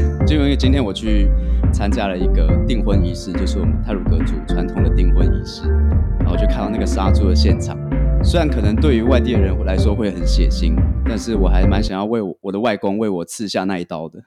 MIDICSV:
0, 0, Header, 1, 7, 480
1, 0, Start_track
1, 0, Tempo, 571429
1, 172, Time_signature, 4, 2, 24, 8
1, 9985, End_track
2, 0, Start_track
2, 0, Title_t, "Nylon-string guitar"
2, 0, Program_c, 0, 24
2, 5333, Note_on_c, 0, 76, 70
2, 5452, Note_off_c, 0, 76, 0
2, 5452, Note_on_c, 0, 74, 81
2, 5566, Note_off_c, 0, 74, 0
2, 5573, Note_on_c, 0, 70, 74
2, 5915, Note_off_c, 0, 70, 0
2, 9985, End_track
3, 0, Start_track
3, 0, Title_t, "Marimba"
3, 0, Program_c, 1, 12
3, 172, Note_on_c, 1, 72, 91
3, 380, Note_off_c, 1, 72, 0
3, 534, Note_on_c, 1, 74, 73
3, 637, Note_off_c, 1, 74, 0
3, 894, Note_on_c, 1, 72, 80
3, 997, Note_off_c, 1, 72, 0
3, 2093, Note_on_c, 1, 72, 101
3, 2301, Note_off_c, 1, 72, 0
3, 2455, Note_on_c, 1, 74, 84
3, 2558, Note_off_c, 1, 74, 0
3, 2813, Note_on_c, 1, 72, 77
3, 2917, Note_off_c, 1, 72, 0
3, 3774, Note_on_c, 1, 69, 76
3, 3878, Note_off_c, 1, 69, 0
3, 4015, Note_on_c, 1, 69, 92
3, 4222, Note_off_c, 1, 69, 0
3, 4374, Note_on_c, 1, 67, 75
3, 4477, Note_off_c, 1, 67, 0
3, 4734, Note_on_c, 1, 67, 83
3, 4837, Note_off_c, 1, 67, 0
3, 5931, Note_on_c, 1, 72, 107
3, 6140, Note_off_c, 1, 72, 0
3, 6291, Note_on_c, 1, 74, 82
3, 6396, Note_off_c, 1, 74, 0
3, 6651, Note_on_c, 1, 72, 77
3, 6756, Note_off_c, 1, 72, 0
3, 7612, Note_on_c, 1, 69, 80
3, 7716, Note_off_c, 1, 69, 0
3, 7851, Note_on_c, 1, 72, 89
3, 8060, Note_off_c, 1, 72, 0
3, 8213, Note_on_c, 1, 74, 77
3, 8317, Note_off_c, 1, 74, 0
3, 8574, Note_on_c, 1, 72, 80
3, 8677, Note_off_c, 1, 72, 0
3, 9772, Note_on_c, 1, 72, 103
3, 9981, Note_off_c, 1, 72, 0
3, 9985, End_track
4, 0, Start_track
4, 0, Title_t, "Ambient pad"
4, 0, Program_c, 2, 92
4, 0, Note_on_c, 2, 50, 82
4, 0, Note_on_c, 2, 57, 78
4, 0, Note_on_c, 2, 60, 75
4, 0, Note_on_c, 2, 65, 94
4, 0, Note_on_c, 2, 76, 77
4, 152, Note_off_c, 2, 50, 0
4, 152, Note_off_c, 2, 57, 0
4, 152, Note_off_c, 2, 65, 0
4, 152, Note_off_c, 2, 76, 0
4, 171, Note_on_c, 2, 62, 90
4, 172, Note_on_c, 2, 55, 83
4, 2058, Note_off_c, 2, 60, 0
4, 2072, Note_off_c, 2, 62, 0
4, 2073, Note_off_c, 2, 55, 0
4, 2092, Note_on_c, 2, 57, 81
4, 2093, Note_on_c, 2, 60, 77
4, 2093, Note_on_c, 2, 65, 90
4, 3993, Note_off_c, 2, 57, 0
4, 3993, Note_off_c, 2, 60, 0
4, 4010, Note_on_c, 2, 55, 80
4, 4011, Note_on_c, 2, 62, 74
4, 4011, Note_on_c, 2, 70, 91
4, 4011, Note_on_c, 2, 81, 74
4, 5899, Note_off_c, 2, 65, 0
4, 5912, Note_off_c, 2, 55, 0
4, 5912, Note_off_c, 2, 62, 0
4, 5912, Note_off_c, 2, 70, 0
4, 5912, Note_off_c, 2, 81, 0
4, 5931, Note_on_c, 2, 50, 81
4, 5931, Note_on_c, 2, 57, 76
4, 5931, Note_on_c, 2, 60, 76
4, 5931, Note_on_c, 2, 65, 91
4, 5931, Note_on_c, 2, 76, 75
4, 7832, Note_off_c, 2, 50, 0
4, 7832, Note_off_c, 2, 57, 0
4, 7832, Note_off_c, 2, 65, 0
4, 7832, Note_off_c, 2, 76, 0
4, 7853, Note_on_c, 2, 62, 88
4, 7854, Note_on_c, 2, 55, 82
4, 9753, Note_off_c, 2, 62, 0
4, 9754, Note_off_c, 2, 55, 0
4, 9771, Note_on_c, 2, 57, 82
4, 9771, Note_on_c, 2, 65, 92
4, 9985, Note_off_c, 2, 57, 0
4, 9985, Note_off_c, 2, 60, 0
4, 9985, Note_off_c, 2, 65, 0
4, 9985, End_track
5, 0, Start_track
5, 0, Title_t, "Synth pluck"
5, 0, Program_c, 3, 84
5, 168, Note_on_c, 3, 55, 95
5, 169, Note_on_c, 3, 60, 83
5, 172, Note_on_c, 3, 62, 81
5, 173, Note_on_c, 3, 67, 100
5, 501, Note_off_c, 3, 55, 0
5, 502, Note_off_c, 3, 60, 0
5, 503, Note_off_c, 3, 62, 0
5, 504, Note_off_c, 3, 67, 0
5, 530, Note_on_c, 3, 55, 74
5, 531, Note_on_c, 3, 60, 66
5, 533, Note_on_c, 3, 62, 65
5, 535, Note_on_c, 3, 67, 84
5, 658, Note_off_c, 3, 55, 0
5, 659, Note_off_c, 3, 60, 0
5, 659, Note_off_c, 3, 62, 0
5, 660, Note_off_c, 3, 67, 0
5, 1849, Note_on_c, 3, 55, 77
5, 1851, Note_on_c, 3, 60, 73
5, 1852, Note_on_c, 3, 62, 71
5, 1855, Note_on_c, 3, 67, 89
5, 1977, Note_off_c, 3, 55, 0
5, 1979, Note_off_c, 3, 60, 0
5, 1979, Note_off_c, 3, 62, 0
5, 1980, Note_off_c, 3, 67, 0
5, 2089, Note_on_c, 3, 53, 91
5, 2091, Note_on_c, 3, 57, 87
5, 2092, Note_on_c, 3, 60, 86
5, 2094, Note_on_c, 3, 65, 105
5, 2422, Note_off_c, 3, 53, 0
5, 2423, Note_off_c, 3, 57, 0
5, 2423, Note_off_c, 3, 60, 0
5, 2424, Note_off_c, 3, 65, 0
5, 2449, Note_on_c, 3, 53, 75
5, 2451, Note_on_c, 3, 57, 68
5, 2452, Note_on_c, 3, 60, 66
5, 2454, Note_on_c, 3, 65, 82
5, 2578, Note_off_c, 3, 53, 0
5, 2578, Note_off_c, 3, 57, 0
5, 2579, Note_off_c, 3, 60, 0
5, 2580, Note_off_c, 3, 65, 0
5, 3771, Note_on_c, 3, 53, 78
5, 3772, Note_on_c, 3, 57, 70
5, 3774, Note_on_c, 3, 60, 74
5, 3775, Note_on_c, 3, 65, 89
5, 3898, Note_off_c, 3, 53, 0
5, 3899, Note_off_c, 3, 57, 0
5, 3900, Note_off_c, 3, 60, 0
5, 3901, Note_off_c, 3, 65, 0
5, 4010, Note_on_c, 3, 55, 92
5, 4012, Note_on_c, 3, 58, 85
5, 4014, Note_on_c, 3, 62, 86
5, 4016, Note_on_c, 3, 65, 104
5, 4342, Note_off_c, 3, 55, 0
5, 4343, Note_off_c, 3, 58, 0
5, 4344, Note_off_c, 3, 62, 0
5, 4345, Note_off_c, 3, 65, 0
5, 4369, Note_on_c, 3, 55, 75
5, 4371, Note_on_c, 3, 58, 65
5, 4373, Note_on_c, 3, 62, 68
5, 4374, Note_on_c, 3, 65, 81
5, 4497, Note_off_c, 3, 55, 0
5, 4499, Note_off_c, 3, 58, 0
5, 4499, Note_off_c, 3, 62, 0
5, 4500, Note_off_c, 3, 65, 0
5, 5688, Note_on_c, 3, 55, 76
5, 5690, Note_on_c, 3, 58, 73
5, 5692, Note_on_c, 3, 62, 74
5, 5694, Note_on_c, 3, 65, 89
5, 5817, Note_off_c, 3, 55, 0
5, 5818, Note_off_c, 3, 58, 0
5, 5819, Note_off_c, 3, 62, 0
5, 5820, Note_off_c, 3, 65, 0
5, 5928, Note_on_c, 3, 57, 93
5, 5930, Note_on_c, 3, 60, 84
5, 5931, Note_on_c, 3, 62, 83
5, 5933, Note_on_c, 3, 65, 101
5, 6261, Note_off_c, 3, 57, 0
5, 6262, Note_off_c, 3, 60, 0
5, 6263, Note_off_c, 3, 62, 0
5, 6264, Note_off_c, 3, 65, 0
5, 6289, Note_on_c, 3, 57, 71
5, 6291, Note_on_c, 3, 60, 66
5, 6293, Note_on_c, 3, 62, 69
5, 6294, Note_on_c, 3, 65, 84
5, 6417, Note_off_c, 3, 57, 0
5, 6419, Note_off_c, 3, 60, 0
5, 6419, Note_off_c, 3, 62, 0
5, 6420, Note_off_c, 3, 65, 0
5, 7609, Note_on_c, 3, 57, 81
5, 7611, Note_on_c, 3, 60, 73
5, 7612, Note_on_c, 3, 62, 71
5, 7614, Note_on_c, 3, 65, 91
5, 7737, Note_off_c, 3, 57, 0
5, 7738, Note_off_c, 3, 60, 0
5, 7739, Note_off_c, 3, 62, 0
5, 7740, Note_off_c, 3, 65, 0
5, 7849, Note_on_c, 3, 55, 95
5, 7850, Note_on_c, 3, 60, 85
5, 7852, Note_on_c, 3, 62, 83
5, 7854, Note_on_c, 3, 67, 104
5, 8182, Note_off_c, 3, 55, 0
5, 8182, Note_off_c, 3, 60, 0
5, 8183, Note_off_c, 3, 62, 0
5, 8184, Note_off_c, 3, 67, 0
5, 8208, Note_on_c, 3, 55, 74
5, 8210, Note_on_c, 3, 60, 66
5, 8213, Note_on_c, 3, 62, 67
5, 8213, Note_on_c, 3, 67, 83
5, 8337, Note_off_c, 3, 55, 0
5, 8338, Note_off_c, 3, 60, 0
5, 8339, Note_off_c, 3, 62, 0
5, 8340, Note_off_c, 3, 67, 0
5, 9529, Note_on_c, 3, 55, 79
5, 9531, Note_on_c, 3, 60, 73
5, 9532, Note_on_c, 3, 62, 74
5, 9535, Note_on_c, 3, 67, 89
5, 9658, Note_off_c, 3, 55, 0
5, 9658, Note_off_c, 3, 60, 0
5, 9659, Note_off_c, 3, 62, 0
5, 9660, Note_off_c, 3, 67, 0
5, 9769, Note_on_c, 3, 57, 92
5, 9772, Note_on_c, 3, 60, 83
5, 9772, Note_on_c, 3, 65, 82
5, 9774, Note_on_c, 3, 69, 105
5, 9985, Note_off_c, 3, 57, 0
5, 9985, Note_off_c, 3, 60, 0
5, 9985, Note_off_c, 3, 65, 0
5, 9985, Note_off_c, 3, 69, 0
5, 9985, End_track
6, 0, Start_track
6, 0, Title_t, "Sub bass"
6, 0, Program_c, 4, 38
6, 172, Note_on_c, 4, 36, 109
6, 618, Note_off_c, 4, 36, 0
6, 892, Note_on_c, 4, 31, 94
6, 1109, Note_off_c, 4, 31, 0
6, 1132, Note_on_c, 4, 34, 95
6, 1459, Note_off_c, 4, 34, 0
6, 1492, Note_on_c, 4, 36, 91
6, 1600, Note_off_c, 4, 36, 0
6, 1850, Note_on_c, 4, 31, 95
6, 2068, Note_off_c, 4, 31, 0
6, 2092, Note_on_c, 4, 29, 112
6, 2539, Note_off_c, 4, 29, 0
6, 2812, Note_on_c, 4, 36, 92
6, 3029, Note_off_c, 4, 36, 0
6, 3054, Note_on_c, 4, 28, 89
6, 3379, Note_off_c, 4, 28, 0
6, 3413, Note_on_c, 4, 29, 97
6, 3629, Note_off_c, 4, 29, 0
6, 3772, Note_on_c, 4, 29, 89
6, 3881, Note_off_c, 4, 29, 0
6, 4012, Note_on_c, 4, 31, 107
6, 4458, Note_off_c, 4, 31, 0
6, 4732, Note_on_c, 4, 38, 97
6, 4949, Note_off_c, 4, 38, 0
6, 4974, Note_on_c, 4, 29, 92
6, 5299, Note_off_c, 4, 29, 0
6, 5332, Note_on_c, 4, 31, 88
6, 5440, Note_off_c, 4, 31, 0
6, 5692, Note_on_c, 4, 36, 99
6, 5931, Note_on_c, 4, 38, 112
6, 5944, Note_off_c, 4, 36, 0
6, 6378, Note_off_c, 4, 38, 0
6, 6652, Note_on_c, 4, 33, 96
6, 6869, Note_off_c, 4, 33, 0
6, 6894, Note_on_c, 4, 36, 97
6, 7219, Note_off_c, 4, 36, 0
6, 7253, Note_on_c, 4, 38, 91
6, 7470, Note_off_c, 4, 38, 0
6, 7611, Note_on_c, 4, 38, 89
6, 7720, Note_off_c, 4, 38, 0
6, 7852, Note_on_c, 4, 36, 104
6, 8298, Note_off_c, 4, 36, 0
6, 8571, Note_on_c, 4, 31, 96
6, 8789, Note_off_c, 4, 31, 0
6, 8811, Note_on_c, 4, 34, 95
6, 9138, Note_off_c, 4, 34, 0
6, 9172, Note_on_c, 4, 36, 88
6, 9280, Note_off_c, 4, 36, 0
6, 9532, Note_on_c, 4, 31, 95
6, 9749, Note_off_c, 4, 31, 0
6, 9771, Note_on_c, 4, 29, 111
6, 9985, Note_off_c, 4, 29, 0
6, 9985, End_track
7, 0, Start_track
7, 0, Title_t, "Drums"
7, 172, Note_on_c, 9, 36, 108
7, 256, Note_off_c, 9, 36, 0
7, 533, Note_on_c, 9, 36, 91
7, 617, Note_off_c, 9, 36, 0
7, 1372, Note_on_c, 9, 36, 102
7, 1373, Note_on_c, 9, 38, 67
7, 1456, Note_off_c, 9, 36, 0
7, 1457, Note_off_c, 9, 38, 0
7, 1611, Note_on_c, 9, 38, 105
7, 1612, Note_on_c, 9, 37, 82
7, 1695, Note_off_c, 9, 38, 0
7, 1696, Note_off_c, 9, 37, 0
7, 2092, Note_on_c, 9, 36, 102
7, 2176, Note_off_c, 9, 36, 0
7, 2453, Note_on_c, 9, 36, 94
7, 2537, Note_off_c, 9, 36, 0
7, 2809, Note_on_c, 9, 38, 112
7, 2811, Note_on_c, 9, 37, 94
7, 2893, Note_off_c, 9, 38, 0
7, 2895, Note_off_c, 9, 37, 0
7, 3054, Note_on_c, 9, 36, 84
7, 3138, Note_off_c, 9, 36, 0
7, 3292, Note_on_c, 9, 38, 67
7, 3376, Note_off_c, 9, 38, 0
7, 3412, Note_on_c, 9, 36, 86
7, 3496, Note_off_c, 9, 36, 0
7, 3530, Note_on_c, 9, 38, 101
7, 3531, Note_on_c, 9, 37, 80
7, 3614, Note_off_c, 9, 38, 0
7, 3615, Note_off_c, 9, 37, 0
7, 4012, Note_on_c, 9, 36, 105
7, 4096, Note_off_c, 9, 36, 0
7, 4372, Note_on_c, 9, 36, 88
7, 4456, Note_off_c, 9, 36, 0
7, 4974, Note_on_c, 9, 36, 84
7, 5058, Note_off_c, 9, 36, 0
7, 5212, Note_on_c, 9, 36, 97
7, 5212, Note_on_c, 9, 38, 68
7, 5296, Note_off_c, 9, 36, 0
7, 5296, Note_off_c, 9, 38, 0
7, 5329, Note_on_c, 9, 37, 92
7, 5413, Note_off_c, 9, 37, 0
7, 5451, Note_on_c, 9, 38, 55
7, 5535, Note_off_c, 9, 38, 0
7, 5571, Note_on_c, 9, 38, 64
7, 5655, Note_off_c, 9, 38, 0
7, 5692, Note_on_c, 9, 38, 87
7, 5776, Note_off_c, 9, 38, 0
7, 5812, Note_on_c, 9, 38, 87
7, 5896, Note_off_c, 9, 38, 0
7, 5931, Note_on_c, 9, 36, 106
7, 6015, Note_off_c, 9, 36, 0
7, 6292, Note_on_c, 9, 36, 93
7, 6376, Note_off_c, 9, 36, 0
7, 6649, Note_on_c, 9, 38, 109
7, 6651, Note_on_c, 9, 37, 92
7, 6733, Note_off_c, 9, 38, 0
7, 6735, Note_off_c, 9, 37, 0
7, 6894, Note_on_c, 9, 36, 85
7, 6978, Note_off_c, 9, 36, 0
7, 7133, Note_on_c, 9, 38, 66
7, 7217, Note_off_c, 9, 38, 0
7, 7253, Note_on_c, 9, 36, 90
7, 7337, Note_off_c, 9, 36, 0
7, 7371, Note_on_c, 9, 38, 103
7, 7372, Note_on_c, 9, 37, 78
7, 7455, Note_off_c, 9, 38, 0
7, 7456, Note_off_c, 9, 37, 0
7, 7851, Note_on_c, 9, 36, 103
7, 7935, Note_off_c, 9, 36, 0
7, 8212, Note_on_c, 9, 36, 92
7, 8296, Note_off_c, 9, 36, 0
7, 9052, Note_on_c, 9, 36, 101
7, 9052, Note_on_c, 9, 38, 69
7, 9136, Note_off_c, 9, 36, 0
7, 9136, Note_off_c, 9, 38, 0
7, 9291, Note_on_c, 9, 38, 105
7, 9292, Note_on_c, 9, 37, 81
7, 9375, Note_off_c, 9, 38, 0
7, 9376, Note_off_c, 9, 37, 0
7, 9772, Note_on_c, 9, 36, 105
7, 9856, Note_off_c, 9, 36, 0
7, 9985, End_track
0, 0, End_of_file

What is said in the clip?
就因为今天我去。参加了一个订婚仪式，就是我们泰鲁格族传统的订婚仪式，然后就看到那个杀猪的现场。虽然可能对于外地的人来说会很血腥，但是我还蛮想要为我的外公为我刺下那一刀的。